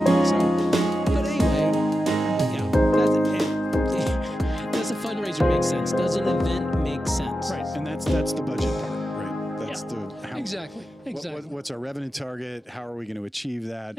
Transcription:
Already playing: F2 F3 G#3 C#4 D#4 F4 G#4 D#5
0.06 F3 G#3 C#4 G#4 C#5, ride
0.25 ride
0.39 G#3 C#4 G#4, ride
0.58 snare, ride
0.72 F3 G#3 C#4 G#4, snare, ride
0.92 ride
1.05 G#3 C#4 G#4, kick, ride
1.26 ride
1.39 G#2 D#3 G#3 C4 D#4 G#4, kick, ride
1.59 ride
1.72 G#3 C4 D#4 G#4, ride
1.92 ride
2.06 G#2 D#3 G#3 C4 D#4 G#4, snare, ride
2.25 high tom
2.39 G#3 C4 D#4 G#4, mid tom, open hi-hat, ride
2.59 floor tom, ride
2.73 G#1 G#2 D#3 G#3 C4 D#4 G#4 C5, kick, closed hi-hat
2.92 C4 D#4 G#4 C5
3.07 closed hi-hat
3.25 snare, closed hi-hat
3.40 snare, closed hi-hat
3.73 C4 D#4 G#4 C5, kick, closed hi-hat
3.92 closed hi-hat
4.06 kick, closed hi-hat
4.40 kick, closed hi-hat
4.58 closed hi-hat
4.73 snare, closed hi-hat
4.92 closed hi-hat
5.06 closed hi-hat
5.25 closed hi-hat
5.40 F1 F2 F3 C4 F4 G#4 C5, kick
5.92 C4 F4 G#4 C5
6.25 C4 F4 G#4 C5
6.40 kick
6.73 kick
7.07 A#5, kick
7.27 G#5
7.41 G5
7.59 F5
8.06 G#1 D#3 G#3 C4 D#4 G#4 C5, kick, snare
8.57 G#1 C4 D#4 G#4, kick, crash
8.62 C5

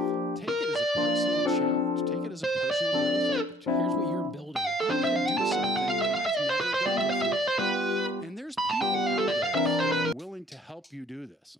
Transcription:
Already playing: F3 A#3 D4 G4
0.48 A#4
0.75 D5
0.96 F3 A#3 D4 F4
1.45 F3 C4 D4 A4
2.44 C5
2.71 D5
2.92 F3 C4 D4 A4
3.66 F3 C4 D4 E4
4.56 G5
4.67 F5
4.80 A4
4.89 F3 C4 D4 C5
5.04 E5
5.16 F5
5.28 G5
5.38 G3 B3 F4 A4 A5
5.52 F#5
5.64 G5
5.77 F#5
5.88 F5
6.02 E5
6.15 F5
6.26 E5
6.37 D5
6.49 C5
6.61 B4
6.74 C5
6.86 G3 B3 F4 G4 D5
6.98 E5
7.10 F5
7.22 E5
7.33 D5
7.48 C5
7.59 G3 B3 F4 G4 B4
8.58 B5
8.69 A5
8.81 G3 B3 F4 G4 G5
8.94 F#5
9.06 F5
9.18 A4
9.28 D5
9.43 F5
9.54 E3 C4 D4 A#4 E5
9.66 D5
9.79 C5
9.92 B4
10.05 A#4

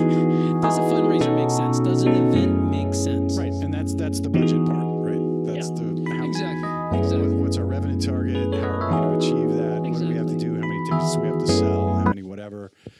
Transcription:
Already playing: E3 B3 D#4 F#4 G#4
0.63 E3 B3 D#4 F#4 G#4
1.20 B2 C#4 D#4 F#4 A4
2.06 B2 C#4 D#4 F#4 A4
2.34 F#2 A3 B3 C#4 E4 G#4
4.34 E3 B3 D#4 F#4 G4
4.42 G#4
6.06 B5
6.35 G#5
6.63 D#5
6.91 F#2 A3 B3 C#4 E4 G#4
8.35 G#4 B4
8.52 A4 C#5
8.63 B4 D#5
8.81 C#5 E5
8.90 E3 B3 D#4 F#4 G#4
10.63 B5
10.91 D#3 E3 B3 F#4 G#4 E5
11.48 F#2 G#3 B3 C#4 E4 G#4
11.55 A3
12.05 F#2 A3 B3 C#4 E4 B4

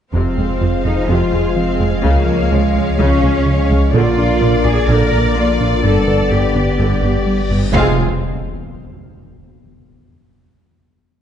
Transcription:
0.11 F1 F2 C3 F3 G#3 C4 F4 G#4 C5 F5
0.37 F2 G#3
0.61 F2 F3 F4
0.84 F2 G#3 D#4 F4
1.08 F2 C3 F3 F4
1.32 F2 G#3 F4
1.56 F3 C4
1.79 F2 G#3
1.92 C4
2.03 C#2 C#3 A#3 C#5
2.27 C#2 F3 G#3
2.51 C#2 F3 G#3 C#4
2.74 C#2 G#3 C#4
2.98 C#2 C#3 C#4
3.22 C#2 G#3 C#4
3.46 C#3
3.70 C#2 F3 G#3
3.93 A#1 A#2 D3 A#3 D4 F4 A#4 D5
4.17 A#1 A#2 A#3 D4
4.41 A#1 A#2 F3 A#4
4.64 A#1 A#2 A#3 G#4 A#4
4.88 A#1 A#2 D3 A#3 A#4
5.12 A#1 A#2 A#3 A#4
5.35 A#3 F4
5.60 A#1 A#2 A#3 D4
5.82 G1 G2 D3 G3 B3 A4 B4, reverse cymbal
6.07 G1 G2 B3
6.30 G1 G2 G3 G4
6.55 G1 G2 B3 G4
6.79 G1 G2 D3 G3
7.03 G1 G2 B3 G4
7.26 G3
7.50 G1 G2 B3
7.73 F1 C3 G#3 C4 F4 G#4 C5 F5, impact

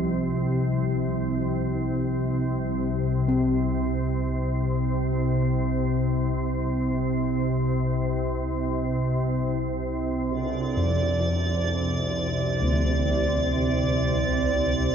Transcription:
Already playing: C2 D2 C3 F3
3.28 C4
10.27 C2 C3
10.31 D5, tam-tam
10.77 F2
12.62 D2

